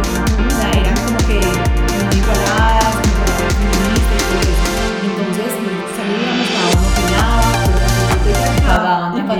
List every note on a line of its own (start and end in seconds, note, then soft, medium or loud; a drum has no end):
0.00 0.13 A#1 loud
0.00 3.00 D3 medium
0.00 0.13 D3 medium
0.00 1.17 F3 medium
0.00 0.13 F3 medium
0.00 0.13 A#3 loud
0.00 3.00 A#3 medium
0.00 0.14 A#3 medium
0.00 0.13 D4 medium
0.00 0.13 F4 medium
0.00 0.13 D5 medium
0.00 0.13 F5 loud
0.00 snare soft
0.00 open hi-hat loud
0.00 riser medium
0.04 0.14 F4 loud
0.15 0.71 A#1 loud
0.15 0.70 A#3 medium
0.15 0.70 D4 medium
0.15 0.70 F4 medium
0.15 0.70 D5 medium
0.15 0.70 G5 loud
0.15 cross-stick medium
0.15 closed hi-hat medium
0.27 kick loud
0.27 snare medium
0.27 closed hi-hat medium
0.38 0.48 D3 medium
0.38 0.48 F3 medium
0.38 0.48 A#3 medium
0.38 0.48 F4 loud
0.38 cross-stick medium
0.50 open hi-hat loud
0.62 closed hi-hat medium
0.73 0.94 A#1 loud
0.73 0.83 D3 medium
0.73 0.83 F3 medium
0.73 0.83 A#3 medium
0.73 0.83 F4 medium
0.73 0.92 G5 medium
0.73 kick loud
0.73 closed hi-hat medium
0.85 closed hi-hat soft
0.96 1.17 A#1 medium
0.96 1.16 A#3 medium
0.96 1.16 D4 medium
0.96 1.16 F4 medium
0.96 1.16 D5 medium
0.96 1.16 F5 medium
0.96 cross-stick medium
0.96 snare medium
0.96 open hi-hat loud
1.08 closed hi-hat medium
1.19 1.40 A#1 medium
1.19 1.51 D3 medium
1.19 1.51 F3 medium
1.19 3.02 G3 medium
1.19 1.51 A#3 medium
1.19 1.40 F4 medium
1.19 1.51 F4 medium
1.19 kick loud
1.19 snare medium
1.19 closed hi-hat medium
1.31 closed hi-hat soft
1.42 1.52 A#1 medium
1.42 1.51 A#3 loud
1.42 1.51 D4 medium
1.42 1.51 F4 medium
1.42 1.51 D5 medium
1.42 1.51 F5 loud
1.42 open hi-hat loud
1.53 1.98 A#1 loud
1.53 1.85 D3 medium
1.53 1.86 F3 medium
1.53 1.97 A#3 loud
1.53 1.86 A#3 medium
1.53 1.97 D4 medium
1.53 1.97 F4 medium
1.53 1.86 F4 medium
1.53 1.97 D5 medium
1.53 1.97 F5 loud
1.53 closed hi-hat medium
1.65 kick loud
1.65 closed hi-hat medium
1.77 closed hi-hat soft
1.88 1.98 D3 medium
1.88 1.98 F3 medium
1.88 1.98 A#3 medium
1.88 1.98 F4 loud
1.88 snare medium
1.88 open hi-hat loud
2.00 2.55 A#1 loud
2.00 2.55 A#3 loud
2.00 2.55 D4 medium
2.00 2.55 F4 medium
2.00 2.55 D5 medium
2.00 2.55 G5 loud
2.00 cross-stick medium
2.00 closed hi-hat medium
2.12 kick loud
2.12 snare medium
2.12 closed hi-hat medium
2.22 2.32 D3 medium
2.22 2.33 F3 medium
2.22 2.33 A#3 medium
2.22 2.33 F4 loud
2.22 cross-stick medium
2.22 open hi-hat medium
2.35 open hi-hat loud
2.46 snare medium
2.46 closed hi-hat medium
2.57 2.78 A#1 medium
2.57 2.67 D3 medium
2.57 2.67 F3 medium
2.57 2.77 A#3 medium
2.57 2.67 A#3 medium
2.57 2.77 D4 medium
2.57 2.77 F4 medium
2.57 2.68 F4 medium
2.57 2.77 D5 medium
2.57 2.77 G5 medium
2.57 kick loud
2.57 closed hi-hat medium
2.69 closed hi-hat soft
2.81 3.02 A#1 loud
2.81 3.01 A#3 medium
2.81 3.01 D4 medium
2.81 3.01 F4 medium
2.81 3.01 D5 medium
2.81 3.01 F5 medium
2.81 cross-stick medium
2.81 snare medium
2.81 open hi-hat loud
2.92 closed hi-hat medium
3.03 3.25 F1 loud
3.03 3.35 C3 medium
3.03 6.69 F3 medium
3.03 3.36 G3 medium
3.03 6.69 G3 medium
3.03 6.69 A3 medium
3.03 3.36 A3 medium
3.03 3.36 F4 medium
3.03 kick loud
3.03 snare medium
3.03 closed hi-hat medium
3.15 closed hi-hat soft
3.27 3.36 F1 medium
3.27 3.36 A3 medium
3.27 3.36 F4 medium
3.27 3.36 G4 medium
3.27 3.36 C5 medium
3.27 3.36 F5 loud
3.27 snare medium
3.27 open hi-hat loud
3.38 3.82 F1 medium
3.38 3.70 C3 medium
3.38 3.70 G3 medium
3.38 3.82 A3 medium
3.38 3.70 A3 medium
3.38 3.82 F4 medium
3.38 3.71 F4 medium
3.38 3.82 G4 medium
3.38 3.82 C5 medium
3.38 3.82 F5 loud
3.38 closed hi-hat medium
3.50 kick loud
3.50 snare medium
3.50 closed hi-hat medium
3.62 closed hi-hat soft
3.72 3.82 C3 medium
3.72 3.83 G3 medium
3.72 3.83 A3 medium
3.72 3.83 F4 loud
3.72 snare medium
3.72 open hi-hat loud
3.85 3.94 F1 loud
3.85 3.94 A3 medium
3.85 3.94 F4 medium
3.85 3.94 G4 medium
3.85 3.94 C5 medium
3.85 3.94 G5 medium
3.85 closed hi-hat soft
3.96 4.17 F1 loud
3.96 4.28 C3 medium
3.96 4.28 G3 medium
3.96 4.28 A3 medium
3.96 4.28 F4 medium
3.96 kick loud
3.96 snare medium
3.96 closed hi-hat medium
4.19 4.28 F1 loud
4.19 4.28 A3 medium
4.19 4.28 F4 medium
4.19 4.28 G4 medium
4.19 4.28 C5 medium
4.19 4.28 F5 loud
4.19 snare medium
4.19 open hi-hat loud
4.30 4.75 F1 loud
4.30 4.62 C3 medium
4.30 4.62 G3 medium
4.30 4.74 A3 loud
4.30 4.63 A3 medium
4.30 4.74 F4 medium
4.30 4.63 F4 medium
4.30 4.74 G4 medium
4.30 4.74 C5 medium
4.30 4.74 F5 loud
4.30 closed hi-hat medium
4.42 kick loud
4.42 snare medium
4.42 closed hi-hat medium
4.54 closed hi-hat soft
4.65 4.75 C3 medium
4.65 4.75 G3 medium
4.65 4.75 A3 medium
4.65 4.75 F4 loud
4.65 snare medium
4.65 open hi-hat loud
4.77 4.86 F1 loud
4.77 4.87 A3 medium
4.77 4.87 F4 medium
4.77 4.87 G4 medium
4.77 4.87 C5 medium
4.77 4.87 G5 medium
4.77 closed hi-hat soft
5.81 reverse cymbal medium
6.73 6.94 A#1 medium
6.73 8.77 F3 medium
6.73 8.77 A#3 medium
6.73 6.93 A#3 medium
6.73 6.93 D4 medium
6.73 8.77 D4 medium
6.73 6.93 F4 medium
6.73 6.93 D5 medium
6.73 6.93 F5 medium
6.73 kick loud
6.73 closed hi-hat medium
6.73 crash loud
6.73 sub drop medium
6.85 closed hi-hat soft
6.96 7.05 A#1 loud
6.96 7.05 A#3 loud
6.96 7.05 D4 medium
6.96 7.05 F4 medium
6.96 7.05 D5 loud
6.96 7.05 F5 loud
6.96 open hi-hat loud
7.08 7.52 A#1 loud
7.08 7.51 A#3 loud
7.08 7.51 D4 medium
7.08 7.51 F4 medium
7.08 7.51 D5 medium
7.08 7.51 F5 loud
7.08 closed hi-hat medium
7.19 kick loud
7.19 clap loud
7.19 closed hi-hat medium
7.31 closed hi-hat soft
7.42 open hi-hat loud
7.54 8.09 A#1 loud
7.54 8.09 A#3 medium
7.54 8.09 D4 medium
7.54 8.09 F4 medium
7.54 8.09 D5 medium
7.54 8.09 G5 loud
7.54 cross-stick medium
7.54 closed hi-hat medium
7.65 kick loud
7.65 closed hi-hat medium
7.77 cross-stick medium
7.77 closed hi-hat soft
7.88 open hi-hat loud
8.00 closed hi-hat medium
8.11 8.32 A#1 loud
8.11 8.31 D4 medium
8.11 8.31 F4 medium
8.11 8.31 G5 medium
8.11 kick loud
8.11 clap loud
8.11 closed hi-hat medium
8.35 8.55 A#1 medium
8.35 8.55 A#3 medium
8.35 8.55 D4 medium
8.35 8.55 F4 medium
8.35 8.55 D5 medium
8.35 8.55 F5 medium
8.35 cross-stick medium
8.35 open hi-hat loud
8.46 closed hi-hat medium
8.58 8.77 A#1 loud
8.58 8.77 A#3 medium
8.58 8.77 D4 medium
8.58 8.77 F4 medium
8.58 8.77 D5 medium
8.58 8.77 F5 medium
8.58 kick loud
8.58 closed hi-hat medium
8.69 closed hi-hat soft